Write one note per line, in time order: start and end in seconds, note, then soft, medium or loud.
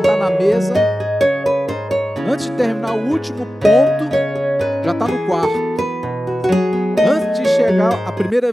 0.00 0.72 D#3 medium
0.00 0.51 F#3 medium
0.00 0.72 F#4 soft
0.00 0.52 A4 medium
0.04 0.75 C#5 medium
0.27 0.51 E3 soft
0.52 0.75 F#3 medium
0.75 1.21 G#2 medium
0.75 1.20 D#5 medium
1.00 2.17 G#4 soft
1.21 1.69 C#3 medium
1.21 1.44 C#5 medium
1.46 1.68 B4 medium
1.68 2.15 G#2 medium
1.68 1.90 C5 medium
1.91 3.61 C#5 medium
2.16 3.12 C#3 medium
2.16 3.36 B3 soft
2.16 2.39 E4 soft
2.40 2.86 E4 soft
2.62 3.58 G#3 medium
2.87 3.59 E4 soft
2.87 3.62 B4 medium
3.11 3.61 G#2 medium
3.37 4.83 B3 soft
3.61 4.59 C#3 medium
3.61 4.12 D#5 medium
3.87 4.34 G#4 soft
4.11 5.04 C#4 soft
4.11 5.08 C#5 medium
4.35 4.59 G#4 soft
4.59 5.07 G#2 medium
4.59 5.08 B4 medium
4.84 5.04 E4 soft
5.06 6.46 E3 medium
5.06 5.42 G#4 medium
5.32 6.26 F#4 soft
5.43 5.78 A4 medium
5.54 6.49 B3 medium
5.79 6.49 B4 medium
6.03 6.47 B2 medium
6.27 6.43 F#4 soft
6.44 6.50 F#4 medium
6.49 7.43 F#3 medium
6.49 6.97 G#4 medium
6.73 7.91 B3 soft
6.97 7.67 A3 medium
6.97 7.44 D#5 loud
7.21 7.89 G#4 soft
7.44 7.67 E3 medium
7.44 7.90 C#5 medium
7.68 7.91 F#3 medium
7.91 8.30 G#2 medium
7.91 8.30 C5 medium
8.17 8.30 G#4 soft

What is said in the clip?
está na mesa, antes de terminar o último ponto, já está no quarto. Antes de chegar a primeira